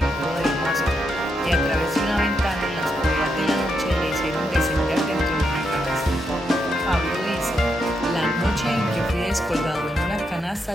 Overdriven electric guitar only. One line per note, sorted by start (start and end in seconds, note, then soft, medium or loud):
0.02 0.44 C#3 loud
0.02 0.25 G#3 loud
0.02 0.24 C#4 loud
0.02 0.23 F4 loud
0.23 0.45 G#3 medium
0.23 0.46 C#4 medium
0.23 0.47 F4 medium
0.45 0.85 C#3 medium
0.45 0.86 G#3 medium
0.45 0.88 C#4 medium
0.45 0.89 F4 loud
0.86 1.29 C#3 loud
0.86 1.10 G#3 medium
0.86 1.09 C#4 medium
0.86 1.08 F4 loud
1.08 1.31 G#3 medium
1.08 1.32 C#4 medium
1.08 1.34 F4 medium
1.31 1.51 C#3 medium
1.31 1.51 G#3 medium
1.31 1.53 C#4 medium
1.31 1.55 F4 medium
1.52 1.94 C#3 medium
1.52 1.76 G#3 medium
1.52 1.75 C#4 medium
1.52 1.74 F4 loud
1.74 1.96 G#3 medium
1.74 1.97 C#4 medium
1.74 1.98 F4 medium
1.95 2.38 C#3 medium
1.95 2.39 G#3 medium
1.95 2.40 C#4 medium
1.95 2.42 F4 medium
2.40 2.81 C#3 loud
2.40 2.63 G#3 medium
2.40 2.62 C#4 loud
2.40 2.61 F4 loud
2.62 2.82 G#3 medium
2.62 2.83 C#4 medium
2.62 2.85 F4 medium
2.82 3.03 C#3 medium
2.82 3.03 G#3 medium
2.82 3.04 C#4 medium
2.82 3.06 F4 medium
3.05 3.46 D#3 medium
3.05 3.28 G3 medium
3.05 3.27 A#3 loud
3.05 3.25 D#4 loud
3.25 3.48 G3 medium
3.25 3.48 A#3 medium
3.25 3.50 D#4 medium
3.47 3.90 D#3 medium
3.47 3.93 G3 medium
3.47 3.93 A#3 medium
3.47 3.94 D#4 medium
3.91 4.32 D#3 medium
3.91 4.15 G3 medium
3.91 4.14 A#3 medium
3.91 4.12 D#4 loud
4.12 4.34 G3 medium
4.12 4.35 A#3 medium
4.12 4.37 D#4 medium
4.33 4.55 D#3 medium
4.33 4.57 G3 medium
4.33 4.58 A#3 medium
4.33 4.59 D#4 medium
4.56 4.96 D#3 medium
4.56 4.79 G3 loud
4.56 4.78 A#3 loud
4.56 4.77 D#4 loud
4.77 4.98 G3 medium
4.77 5.00 A#3 medium
4.77 5.01 D#4 medium
4.97 5.39 D#3 medium
4.97 5.41 G3 medium
4.97 5.43 A#3 medium
4.97 5.43 D#4 medium
5.41 5.83 D#3 loud
5.41 5.65 G3 loud
5.41 5.64 A#3 loud
5.41 5.61 D#4 loud
5.62 5.85 G3 medium
5.62 5.86 A#3 medium
5.62 5.87 D#4 medium
5.85 6.05 D#3 medium
5.85 6.06 G3 medium
5.85 6.09 A#3 medium
5.85 6.07 D#4 medium
6.07 6.50 F2 loud
6.07 6.48 C3 medium
6.07 6.30 D#3 loud
6.07 6.29 A3 loud
6.07 6.27 D#4 medium
6.28 6.49 D#3 medium
6.28 6.50 A3 medium
6.28 6.50 D#4 medium
6.49 6.92 C3 medium
6.49 6.94 D#3 medium
6.49 6.94 A3 medium
6.49 6.94 D#4 medium
6.93 7.36 F2 loud
6.93 7.35 C3 loud
6.93 7.16 D#3 loud
6.93 7.14 A3 loud
6.93 7.13 D#4 loud
7.14 7.36 D#3 medium
7.14 7.37 A3 medium
7.14 7.38 D#4 medium
7.36 7.56 C3 medium
7.36 7.57 D#3 medium
7.36 7.58 A3 medium
7.36 7.58 D#4 medium
7.57 7.99 A#2 medium
7.57 7.79 F3 loud
7.57 7.78 A#3 loud
7.57 7.77 D4 loud
7.78 8.00 F3 medium
7.78 8.01 A#3 medium
7.78 8.02 D4 medium
8.00 8.44 A#2 medium
8.00 8.45 F3 medium
8.00 8.46 A#3 medium
8.00 8.47 D4 medium
8.45 8.85 A#2 medium
8.45 8.69 F3 medium
8.45 8.67 A#3 loud
8.45 8.65 D4 loud
8.67 8.87 F3 medium
8.67 8.88 A#3 medium
8.67 8.89 D4 medium
8.86 9.08 A#2 medium
8.86 9.09 F3 medium
8.86 9.09 A#3 medium
8.90 9.10 D4 medium